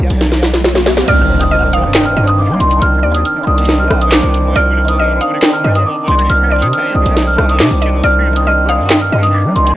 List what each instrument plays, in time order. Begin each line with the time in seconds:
Already playing: riser
0.10 808-style bass B1, closed hi-hat
0.21 snare, closed hi-hat
0.32 snare
0.43 snare
0.54 snare, closed hi-hat
0.64 snare
0.75 snare
0.86 snare, closed hi-hat
0.97 snare
1.08 808-style bass C2, harmonium D#3 C4 D4, synth pluck D5, celesta F6, closed hi-hat, crash, impact
1.41 celesta D#6, closed hi-hat
1.51 synth pluck D#5, celesta F6
1.73 synth pluck F5, celesta D#6, closed hi-hat
1.84 808-style bass G2
1.94 synth pluck G5, snare, clap, closed hi-hat
2.06 celesta F6
2.17 808-style bass G2, synth pluck D#5
2.27 celesta D#6, closed hi-hat
2.39 celesta D6
2.49 808-style bass G3
2.60 808-style bass C2, celesta C6, closed hi-hat
2.71 closed hi-hat
2.82 808-style bass C2, celesta F6, closed hi-hat
3.03 808-style bass D#2, synth pluck D5
3.14 celesta D#6, closed hi-hat
3.25 celesta F6, closed hi-hat
3.47 808-style bass C2, celesta D#6
3.58 closed hi-hat
3.65 snare, closed hi-hat
3.72 closed hi-hat
3.80 celesta F6
3.91 808-style bass B1, cross-stick
4.01 celesta D#6, closed hi-hat
4.12 celesta D6, snare, clap
4.23 808-style bass C2
4.34 closed hi-hat
4.56 808-style bass C2, synth pluck D5, celesta F6, closed hi-hat
4.88 celesta D#6, closed hi-hat
4.98 808-style bass B1, synth pluck D#5, celesta F6
5.21 synth pluck F5, celesta D#6, closed hi-hat
5.42 synth pluck G5, snare, clap, closed hi-hat
5.53 celesta F6
5.64 808-style bass G2, synth pluck D#5
5.75 celesta D#6, closed hi-hat
5.86 celesta D6
6.08 808-style bass C2, celesta C6, closed hi-hat
6.19 closed hi-hat
6.30 808-style bass C2, celesta F6, closed hi-hat
6.51 synth pluck D5
6.62 808-style bass C3, celesta D#6, closed hi-hat
6.73 celesta F6, closed hi-hat
6.95 808-style bass C2, celesta D#6
7.06 808-style bass B1, closed hi-hat
7.17 snare, closed hi-hat
7.27 celesta F6
7.38 808-style bass C2, cross-stick
7.49 celesta D#6, closed hi-hat
7.60 808-style bass C3, celesta D6, snare, clap
7.71 808-style bass C2
7.82 synth pluck D#5, closed hi-hat
8.04 808-style bass C2, synth pluck D5, celesta F6, closed hi-hat
8.36 celesta D#6, closed hi-hat
8.47 synth pluck D#5, celesta F6
8.69 synth pluck F5, celesta D#6, closed hi-hat
8.80 808-style bass G2
8.90 synth pluck G5, snare, clap, closed hi-hat
9.01 celesta F6
9.12 808-style bass G2, synth pluck D#5
9.23 celesta D#6, closed hi-hat
9.34 celesta D6
9.45 808-style bass G3
9.56 808-style bass C2, celesta C6, closed hi-hat
9.67 closed hi-hat